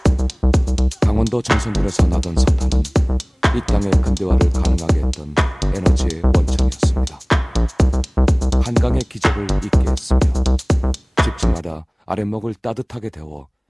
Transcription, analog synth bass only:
0.06 0.15 C2 loud
0.19 0.26 C2 loud
0.43 0.51 C2 loud
0.67 0.75 C2 medium
0.78 0.87 C2 medium
1.16 1.23 C2 medium
1.75 1.84 G1 loud
1.99 2.08 C2 loud
2.12 2.20 C2 loud
2.37 2.44 C2 loud
2.61 2.68 C2 medium
2.72 2.81 C2 medium
3.09 3.17 C2 loud
3.68 3.78 A#1 loud
3.93 4.02 C2 loud
4.06 4.13 C2 loud
4.30 4.38 C2 loud
4.54 4.62 C2 medium
4.65 4.74 C2 medium
5.03 5.10 C2 medium
5.62 5.71 G1 loud
5.86 5.95 C2 loud
5.99 6.07 C2 loud
6.24 6.31 C2 loud
6.48 6.55 C2 medium
6.59 6.68 C2 medium
6.96 7.04 C2 loud
7.55 7.65 A#1 loud
7.80 7.89 C2 loud
7.93 8.01 C2 loud
8.17 8.25 C2 loud
8.41 8.49 C2 medium
8.52 8.61 C2 loud
8.90 8.97 C2 medium
9.49 9.58 G1 loud
9.73 9.82 C2 loud
9.87 9.94 C2 loud
10.11 10.18 C2 loud
10.35 10.42 C2 medium
10.46 10.55 C2 medium
10.83 10.91 C2 loud
11.43 11.52 A#1 loud

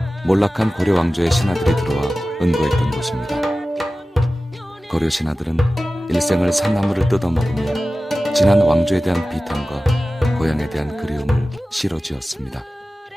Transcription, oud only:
0.80 1.25 E4 medium
1.26 1.40 F4 medium
1.41 1.54 G4 medium
1.55 1.67 A4 medium
1.68 1.77 B4 medium
1.77 1.89 A4 medium
1.90 2.03 G4 medium
2.03 2.09 A4 medium
2.10 2.16 B4 medium
2.16 2.53 A4 medium
2.54 2.62 B4 medium
2.63 2.70 C5 medium
2.71 2.92 B4 medium
2.92 3.29 A4 medium
3.29 5.14 D4 medium
5.77 6.14 E4 medium
6.14 6.84 D4 medium
7.41 7.45 A3 medium
7.46 7.52 B3 medium
7.57 7.76 A3 medium
7.67 7.73 D4 medium
7.75 8.07 C4 medium
8.11 8.15 D4 medium
8.15 8.22 C4 medium
8.25 9.19 D4 medium
9.15 9.52 B3 medium
9.55 9.87 C4 medium
9.89 10.24 C4 loud
10.25 10.59 B3 medium
10.59 11.58 A3 medium

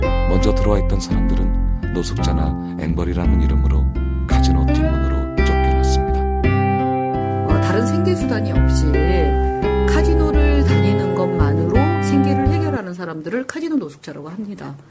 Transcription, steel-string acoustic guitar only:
0.02 2.17 F2 medium
0.02 4.29 C5 medium
0.41 4.27 C4 soft
1.11 3.23 A3 medium
1.83 3.94 F4 soft
2.18 4.31 F2 medium
3.24 4.26 A3 medium
3.95 4.27 F4 soft
4.30 6.43 C3 medium
4.68 4.88 D#4 medium
4.88 6.09 E4 medium
5.37 7.48 G3 medium
5.37 6.42 G4 loud
6.43 8.52 C3 medium
6.43 8.21 G4 medium
6.79 8.20 C4 soft
7.13 7.48 E4 soft
7.49 8.51 G3 medium
7.49 9.27 E4 medium
8.20 9.98 C4 soft
8.55 10.67 C3 medium
8.94 9.63 G4 medium
9.62 11.73 G3 medium
9.62 10.69 G#4 loud
9.98 11.03 C4 soft
10.34 12.45 E4 soft
10.68 12.76 C3 medium
10.68 11.75 G#4 loud
11.04 12.11 C4 soft
11.74 12.76 G3 medium
11.74 12.77 G4 medium
12.11 12.77 C4 soft
12.46 12.77 E4 soft

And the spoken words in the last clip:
먼저 들어와 있던 사람들은 노숙자나 앵벌이라는 이름으로 카지노 뒷문으로 쫓겨났습니다. 어, 다른 생계 수단이 없이 카지노를 다니는 것만으로 생계를 해결하는 사람들을 카지노 노숙자라고 합니다.